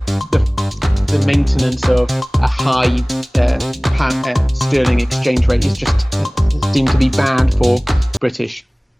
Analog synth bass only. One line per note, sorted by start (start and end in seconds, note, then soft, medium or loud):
0.08 0.18 G2 loud
0.33 0.44 G1 loud
0.58 0.69 G2 medium
0.71 0.81 G1 soft
0.83 1.04 G1 loud
1.08 1.29 G2 medium
1.34 1.60 C2 loud
1.59 1.70 C3 loud
1.72 1.82 C2 soft
1.84 1.95 C2 medium
2.09 2.20 C3 loud
2.34 2.45 C2 loud
2.60 2.70 C3 medium
2.73 2.83 C2 soft
2.85 2.96 C2 loud
3.10 3.21 C3 medium
3.35 3.61 C2 loud
3.60 3.71 C3 loud
3.73 3.83 C2 soft
3.85 3.96 C2 medium
4.11 4.21 C3 loud
4.36 4.47 C2 loud
4.61 4.72 C3 medium
4.74 4.84 C2 soft
4.87 4.97 C2 loud
5.12 5.22 C3 medium
5.37 5.64 G1 loud
5.62 5.73 G2 loud
5.75 5.85 G1 soft
5.87 5.98 G1 medium
6.13 6.23 G2 loud
6.38 6.49 G1 loud
6.62 6.73 G2 loud
6.76 6.86 G1 soft
6.88 6.99 G1 loud
7.13 7.24 G2 medium
7.39 7.65 G1 loud
7.64 7.75 G2 loud
7.77 7.87 G1 soft
7.89 8.00 G1 medium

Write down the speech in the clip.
the the maintenance of a high uh, pa- uh, sterling exchange rate is just uh, deemed to be bad for British